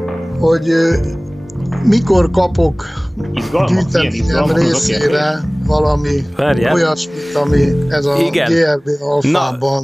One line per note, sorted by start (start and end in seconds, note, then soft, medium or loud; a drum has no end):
0.00 0.33 F2 loud
0.00 0.86 A#3 medium
0.00 0.87 D4 medium
0.00 0.87 A4 medium
0.00 0.88 C5 medium
0.09 clap loud
0.09 closed hi-hat loud
0.31 0.44 F1 medium
0.31 closed hi-hat soft
0.50 muted clean electric guitar stroke medium
0.50 closed hi-hat soft
0.73 0.91 D4 medium
0.73 0.91 A4 medium
0.73 0.91 C5 medium
0.73 closed hi-hat soft
0.90 1.43 G1 loud
0.90 3.13 G3 medium
0.90 3.14 D4 medium
0.90 3.14 F4 medium
0.90 3.15 A#4 medium
0.90 kick loud
0.90 closed hi-hat medium
1.14 closed hi-hat soft
1.32 closed hi-hat medium
1.55 2.15 F1 medium
1.55 closed hi-hat soft
1.73 clap loud
1.73 closed hi-hat medium
1.96 closed hi-hat soft
2.14 2.56 F2 medium
2.14 kick loud
2.14 closed hi-hat medium
2.37 closed hi-hat soft
2.56 2.71 G1 loud
2.56 kick loud
2.56 closed hi-hat loud
2.78 closed hi-hat soft
2.97 kick medium
2.97 closed hi-hat medium
3.18 3.69 G1 medium
3.18 3.76 G3 medium
3.18 3.77 D4 medium
3.18 3.77 F4 medium
3.18 3.77 A#4 medium
3.18 closed hi-hat soft
3.38 clap loud
3.38 closed hi-hat loud
3.60 closed hi-hat soft
3.79 3.94 F1 loud
3.79 closed hi-hat soft
4.01 4.20 F2 medium
4.01 closed hi-hat soft
4.19 6.42 F3 medium
4.19 6.42 C4 medium
4.19 6.43 E4 medium
4.19 6.43 A4 medium
4.19 muted slap bass stroke soft
4.19 kick loud
4.19 closed hi-hat medium
4.42 4.55 F1 medium
4.42 closed hi-hat soft
4.61 closed hi-hat medium
4.83 4.96 C2 medium
4.83 closed hi-hat soft
5.02 clap loud
5.02 closed hi-hat medium
5.24 closed hi-hat soft
5.43 5.72 C2 medium
5.43 closed hi-hat medium
5.65 kick loud
5.65 closed hi-hat soft
5.84 kick loud
5.84 closed hi-hat medium
6.07 6.19 F2 medium
6.07 closed hi-hat soft
6.25 closed hi-hat medium
6.46 6.60 C2 loud
6.46 7.44 F3 medium
6.46 7.44 C4 medium
6.46 7.45 E4 medium
6.46 7.45 A4 medium
6.46 closed hi-hat soft
6.66 clap loud
6.66 closed hi-hat medium
6.89 closed hi-hat soft
7.08 closed hi-hat soft
7.30 closed hi-hat soft
7.46 7.87 F1 medium
7.46 7.79 F3 medium
7.46 7.80 C4 medium
7.46 7.80 E4 medium
7.46 kick loud
7.46 crash medium
7.51 7.81 A4 medium